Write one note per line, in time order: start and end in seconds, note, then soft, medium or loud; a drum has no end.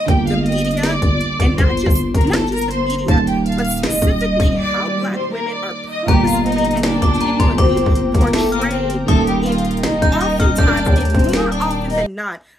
0.06 0.98 G1 loud
0.06 3.03 D3 medium
0.06 3.04 G3 medium
0.06 0.25 G4 medium
0.06 0.25 G5 loud
0.06 kick loud
0.06 closed hi-hat medium
0.10 3.05 A#3 medium
0.27 0.44 F5 medium
0.27 0.44 F6 medium
0.27 closed hi-hat medium
0.46 0.81 D#5 medium
0.46 0.81 D#6 medium
0.46 closed hi-hat medium
0.52 closed hi-hat medium
0.58 closed hi-hat medium
0.65 closed hi-hat medium
0.71 closed hi-hat medium
0.77 closed hi-hat medium
0.83 1.54 D5 medium
0.83 1.55 D6 medium
0.83 finger snap loud
0.83 snare loud
0.83 closed hi-hat medium
1.02 1.20 G1 loud
1.02 kick medium
1.02 closed hi-hat medium
1.21 closed hi-hat medium
1.40 1.58 G1 loud
1.40 kick loud
1.40 closed hi-hat medium
1.58 1.85 G1 loud
1.58 1.94 C5 medium
1.58 1.94 C6 medium
1.58 kick loud
1.58 closed hi-hat medium
1.77 closed hi-hat medium
1.86 2.13 G1 loud
1.86 kick loud
1.95 closed hi-hat medium
2.15 3.05 G1 loud
2.15 2.31 A#4 medium
2.15 2.32 A#5 medium
2.15 kick loud
2.15 closed hi-hat medium
2.21 closed hi-hat medium
2.27 closed hi-hat soft
2.33 2.50 A4 medium
2.33 2.50 A5 medium
2.33 finger snap medium
2.33 snare loud
2.33 closed hi-hat medium
2.52 2.69 A#4 medium
2.52 2.69 A#5 medium
2.52 closed hi-hat medium
2.61 closed hi-hat medium
2.71 2.87 C5 medium
2.71 2.88 C6 medium
2.71 closed hi-hat medium
2.90 closed hi-hat medium
3.06 3.85 D#1 loud
3.06 6.03 D#3 medium
3.06 6.04 G3 medium
3.06 3.25 A4 medium
3.06 3.25 A5 loud
3.06 kick loud
3.06 closed hi-hat medium
3.06 swell medium
3.10 6.05 A#3 medium
3.27 3.44 G4 medium
3.27 3.44 G5 medium
3.27 closed hi-hat medium
3.46 3.81 F5 medium
3.46 3.81 F6 medium
3.46 closed hi-hat medium
3.52 closed hi-hat medium
3.58 closed hi-hat medium
3.65 closed hi-hat medium
3.71 closed hi-hat medium
3.77 closed hi-hat medium
3.83 3.94 A#1 loud
3.83 4.54 D#5 medium
3.83 4.55 D#6 medium
3.83 finger snap medium
3.83 snare loud
3.83 closed hi-hat medium
3.93 4.02 D#1 loud
4.02 4.38 D#1 loud
4.02 kick loud
4.02 closed hi-hat medium
4.21 closed hi-hat medium
4.40 4.58 D#1 loud
4.40 kick loud
4.40 closed hi-hat medium
4.58 4.94 D5 loud
4.58 4.94 D6 medium
5.14 5.31 C5 medium
5.14 5.31 C6 medium
5.33 5.50 A#4 medium
5.33 5.50 A#5 medium
5.52 5.88 D5 medium
5.52 5.88 D6 medium
5.89 6.06 D#5 medium
5.89 6.06 D#6 medium
6.06 6.98 G1 loud
6.06 9.03 A#2 medium
6.06 9.04 G3 medium
6.06 6.25 G3 medium
6.06 9.05 A#3 medium
6.06 6.25 G4 loud
6.06 9.05 G4 medium
6.06 12.04 A#4 medium
6.06 12.06 G5 medium
6.06 6.98 A#5 medium
6.06 kick loud
6.06 closed hi-hat medium
6.10 9.05 A#3 medium
6.27 6.44 F4 medium
6.27 6.44 F5 medium
6.27 closed hi-hat medium
6.46 6.81 D#4 medium
6.46 6.81 D#5 medium
6.46 closed hi-hat medium
6.52 closed hi-hat medium
6.58 closed hi-hat medium
6.65 closed hi-hat medium
6.71 closed hi-hat medium
6.77 closed hi-hat medium
6.83 7.54 D4 medium
6.83 7.55 D5 medium
6.83 finger snap loud
6.83 snare loud
6.83 closed hi-hat medium
7.02 7.20 G1 loud
7.02 7.20 D6 medium
7.02 kick loud
7.02 closed hi-hat medium
7.21 7.39 A#5 medium
7.21 closed hi-hat medium
7.40 7.58 G1 loud
7.40 7.57 C6 medium
7.40 kick loud
7.40 closed hi-hat medium
7.58 7.85 G1 loud
7.58 7.94 C4 loud
7.58 7.94 C5 medium
7.58 8.48 D6 loud
7.58 kick loud
7.58 closed hi-hat medium
7.77 closed hi-hat medium
7.86 8.13 G1 loud
7.86 kick medium
7.95 closed hi-hat medium
8.14 9.05 G1 loud
8.14 8.31 A#3 medium
8.14 8.32 A#4 medium
8.14 kick loud
8.14 closed hi-hat medium
8.21 closed hi-hat medium
8.27 closed hi-hat soft
8.33 8.50 A3 medium
8.33 8.50 A4 medium
8.33 finger snap loud
8.33 snare loud
8.33 closed hi-hat medium
8.52 8.69 A#3 loud
8.52 8.69 A#4 medium
8.52 8.70 F6 medium
8.52 closed hi-hat medium
8.61 closed hi-hat medium
8.71 8.87 C4 medium
8.71 8.88 C5 medium
8.71 closed hi-hat medium
8.90 closed hi-hat medium
9.06 9.85 D#1 loud
9.06 12.03 D#3 medium
9.06 12.05 D#3 medium
9.06 12.04 G3 medium
9.06 9.25 A3 medium
9.06 12.06 G4 medium
9.06 9.25 A4 loud
9.06 9.98 D#6 loud
9.06 kick loud
9.06 closed hi-hat medium
9.10 12.05 A#3 medium
9.27 9.44 G3 medium
9.27 9.44 G4 medium
9.27 closed hi-hat medium
9.46 9.81 F4 medium
9.46 9.82 F5 medium
9.46 closed hi-hat medium
9.52 closed hi-hat medium
9.58 closed hi-hat medium
9.65 closed hi-hat medium
9.71 closed hi-hat medium
9.77 closed hi-hat medium
9.83 9.94 A#1 loud
9.83 10.54 D#4 medium
9.83 10.55 D#5 medium
9.83 finger snap loud
9.83 snare loud
9.83 closed hi-hat medium
9.93 10.02 D#1 loud
10.02 10.38 D#1 loud
10.02 10.20 G6 medium
10.02 kick loud
10.02 closed hi-hat medium
10.21 10.39 D#6 medium
10.21 closed hi-hat medium
10.40 10.58 D#1 loud
10.40 10.57 F6 medium
10.40 kick loud
10.40 closed hi-hat medium
10.58 10.85 D#1 loud
10.58 10.94 D4 loud
10.58 10.94 D5 medium
10.58 11.48 G6 loud
10.58 kick loud
10.58 closed hi-hat medium
10.68 cross-stick loud
10.77 closed hi-hat medium
10.86 11.13 D#2 loud
10.86 kick loud
10.96 closed hi-hat medium
11.01 closed hi-hat medium
11.05 closed hi-hat medium
11.10 closed hi-hat medium
11.14 12.05 D#1 loud
11.14 11.31 C4 medium
11.14 11.31 C5 medium
11.14 kick loud
11.14 closed hi-hat soft
11.19 closed hi-hat medium
11.24 closed hi-hat medium
11.29 closed hi-hat medium
11.33 11.50 A#3 medium
11.33 11.50 A#4 medium
11.33 finger snap loud
11.33 snare loud
11.33 closed hi-hat medium
11.52 11.88 D4 medium
11.52 11.88 D5 medium
11.52 11.70 D#6 medium
11.52 closed hi-hat medium
11.61 closed hi-hat medium
11.71 closed hi-hat medium
11.90 12.06 D#4 medium
11.90 12.06 D#5 medium
11.90 open hi-hat medium